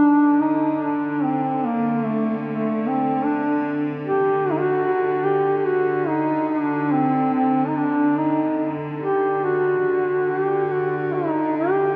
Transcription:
Already playing: D3 D4
0.41 D#4
0.81 D4
1.23 C4
1.65 A#3
2.04 A3
2.46 A3
2.87 C4
3.26 D4
4.06 G4
4.45 F#4
4.51 D#4
4.59 F#4
5.25 G4
5.58 G4
5.65 F#4
6.08 D#4
6.48 D4
6.92 C4
7.33 C4
7.67 D#4
7.76 D4
8.17 D#4
9.01 G4
9.44 F#4
9.86 D3
10.30 G4
10.71 F#4
11.14 D#4
11.57 G4

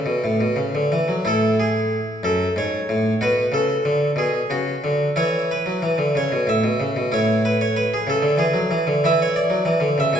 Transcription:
Already playing: E4 A4
0.06 B2
0.24 A2
0.41 B2
0.56 C#3
0.75 D3
0.92 E3
1.08 F#3
1.25 A2 E4 A4
1.60 G#4
2.23 F#2 A4
2.56 G#2 C#5
2.89 A2
3.21 B2 F#4 B4
3.52 C#3 A4
3.85 D3
4.16 B2 G#4
4.50 C#3 F#4
4.84 D3
5.16 E3 E4 C#5
5.51 B4
5.66 F#3
5.82 E3
5.98 D3
6.15 C#3 C#5
6.32 B2
6.47 A2 E5
6.64 B2
6.80 C#3
6.96 B2
7.12 A2 E4 C#5
7.45 B4
7.61 C#5
7.77 B4
7.94 G#4
8.07 C#3 A4
8.22 D3
8.37 E3 G#4
8.54 F#3
8.71 E3
8.87 D3
9.04 E3 E4 E5
9.22 C#5
9.36 D5
9.50 F#3
9.65 E3
9.80 D3
9.98 C#3 E5
10.13 B2 G#5

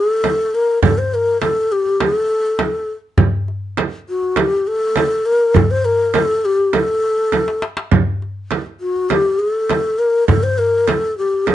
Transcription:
Already playing: A4
0.24 darbuka tek, frame drum
0.55 A#4
0.83 A4, frame drum, darbuka dum
0.98 C5
1.12 A#4, darbuka ka
1.41 A4, darbuka tek, frame drum
1.56 darbuka ka
1.72 G4
1.86 darbuka ka
2.00 A4, darbuka tek, frame drum
2.15 darbuka ka
2.59 darbuka tek, frame drum
3.18 darbuka dum, frame drum
3.48 darbuka ka
3.77 darbuka tek, frame drum
3.93 darbuka ka
4.09 F#4
4.23 darbuka ka
4.36 G4, darbuka tek, frame drum
4.52 darbuka ka
4.67 A4
4.96 darbuka tek, frame drum
5.26 A#4
5.54 A4, frame drum, darbuka dum
5.71 C5
5.85 A#4, darbuka ka
6.14 A4, darbuka tek, frame drum
6.45 G4
6.59 darbuka ka
6.73 A4, darbuka tek, frame drum
6.88 darbuka ka
7.32 darbuka tek, frame drum
7.48 darbuka ka
7.62 darbuka tek
7.77 darbuka ka
7.91 frame drum, darbuka dum
8.22 darbuka ka
8.51 darbuka tek, frame drum
8.66 darbuka ka
8.81 F#4
8.96 darbuka ka
9.09 G4, darbuka tek, frame drum
9.26 darbuka ka
9.39 G#4
9.51 A4
9.69 darbuka tek, frame drum
9.99 A#4
10.28 A4, frame drum, darbuka dum
10.43 C5
10.58 A#4, darbuka ka
10.88 A4, darbuka tek, frame drum
11.04 darbuka ka
11.18 G4
11.33 darbuka ka
11.47 A4, darbuka tek, frame drum

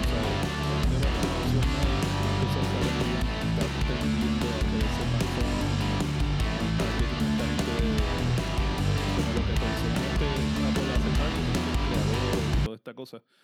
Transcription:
0.03 E1 E2 B2 E3, kick, crash
0.23 G1 G2 D3 G3, crash
0.43 D2 D3 A3 D4, snare, crash
0.63 crash
0.83 E1 E2 B2, kick, crash
1.03 E1 E2 B2 E3, kick, crash
1.13 snare
1.23 snare, crash
1.43 E1 E2 B2, crash
1.62 D2 D3 A3 D4, kick, crash
1.82 G1 G2 D3 G3, kick, crash
2.03 snare, crash
2.23 crash
2.42 high tom
2.62 snare
2.81 D2 D3 A3 D4, snare
3.01 A1 A2 E3 A3, snare
3.21 A1 A2 E3 A3, kick, crash
3.41 A1 A2 E3 A3, crash
3.61 C#2 A2 E3 A3, snare, crash
3.81 D2 D3 A3 D4, kick, crash
4.01 D2 D3 A3 D4, crash
4.21 D2 D3 A3 D4, crash
4.40 D2 D3 A3 D4, snare, crash
4.60 F#2 D3 A3 D4, kick, crash
4.80 E1 E2 B2 E3, kick, crash
5.00 E1 E2 B2 E3, crash
5.20 F#1 E2 B2 E3, snare, crash
5.40 G1 G2 D3 G3, kick, crash
5.60 G1 G2 D3 G3, crash
5.80 G2 D3 G3, crash
6.00 D2 G2 D3 G3, snare, crash
6.20 G1 G2 D3 G3, kick, crash
6.39 A1 A2 E3 A3, kick, crash
6.60 A1 A2 E3 A3, crash
6.79 A1 A2 E3 A3, snare, crash
6.99 D2 D3 A3 D4, kick, crash
7.19 D2 D3 A3 D4, crash
7.39 D2 D3 A3 D4, crash
7.58 D2 D3 A3 D4, snare, crash
7.79 D#2 D3 A3 D4, kick, crash
7.98 E1 E2 B2 E3, kick, crash
8.18 E1 E2 B2 E3, crash
8.38 G#1 E2 B2 E3, snare, crash
8.57 G1 G2 D3 G3, kick, crash
8.77 G1 G2 D3 G3, crash
8.98 G2 D3 G3, crash
9.07 snare
9.17 D2 G2 D3 G3, snare
9.37 G1 G2 D3 G3, floor tom
9.56 A1 A2 E3 A3, kick, crash
9.76 A1 A2 E3 A3, crash
9.96 C#2 A2 E3 A3, snare, crash
10.15 D2 D3 A3 D4, kick, crash
10.35 D2 D3 A3 D4, crash
10.56 D2 D3 A3 D4, crash
10.75 D2 D3 A3 D4, snare, crash
10.95 D#2 D3 A3 D4, kick, crash
11.14 E1 E2 B2 E3, kick, crash
11.34 E1 E2 B2 E3, crash
11.54 E2 B2 E3, snare, crash
11.74 G1 G2 D3 G3, kick, crash
11.93 G1 G2 D3 G3, crash
12.13 G2 D3 G3, crash
12.33 D2 G2 D3 G3, snare, crash
12.53 B1 G2 D3 G3, kick, crash

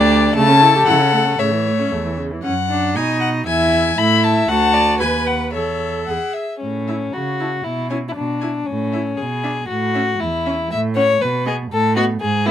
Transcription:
Already playing: D2 D4 G4 D5
0.35 C#3 A3 A4 A5
0.49 C#4
0.61 E4
0.75 G4
0.87 C#3 E4 F#5
1.00 C#4
1.13 A3
1.25 C#4
1.39 A2 C#3 C#5 E5
1.52 E3
1.66 A3
1.79 C#4
1.91 E2 A3
2.05 E3
2.18 C#3
2.32 E3
2.43 F#2 C#4 F#5
2.69 D4
2.96 B2 D#4 D#5 G#5
3.21 F#5
3.46 E2 E4 E5 G#5
3.97 A2 E4 E5 B5
4.24 A5
4.48 D2 F#4 F#5 A5
4.74 D5
4.99 D#2 B4 G#5
5.27 F#5
5.54 E2 A4 C#5 E5
6.07 E2 G#4 F#5
6.34 E5
6.60 A2 C#4
6.87 E4 E5
7.13 C#3 F#4
7.40 E4 A5
7.64 B2 E4
7.90 C#4 E4 G#5
8.09 E4
8.15 B2 D4
8.41 E4 G#5
8.66 A2 C#4
8.92 E4 E5
9.18 B2 G#4
9.44 D4 E5
9.68 A2 F#4
9.94 C#4 E5
10.20 E2 E4
10.45 C#4 E5
10.71 A2 E5
10.95 C#4 C#5 F#5
11.21 B2 B4
11.46 B3 G#4 D#5
11.71 A2 A4
11.96 B3 F#4 D#5
12.21 G#2 G#4
12.46 B3 E4 E5

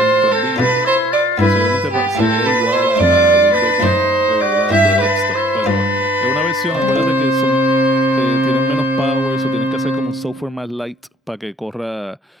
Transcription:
Already playing: A2 C4 F4 C5
0.31 C4 A4
0.56 B2 D4 F4 B4
0.85 E4 C5
1.12 F4 D5
1.37 G2 B3 E4 B4
1.93 B3 G4
2.15 A3 C4 E4 A4
2.19 A2 C4
2.46 D4 B4
2.72 E4 C5
2.96 A3 D4 D5
3.00 F2 F4
3.54 D4 B4
3.80 F#2 A3 C4 D#4 C5
3.84 F#2 D#4
4.41 F#4 D5
4.69 G2 C4 E4 G4 E5
5.01 D4 B4
5.34 E4 C5
5.64 G2 D4 F4 B4
6.73 C3 C5
6.82 G3
6.89 C4
6.96 E4
7.03 C5

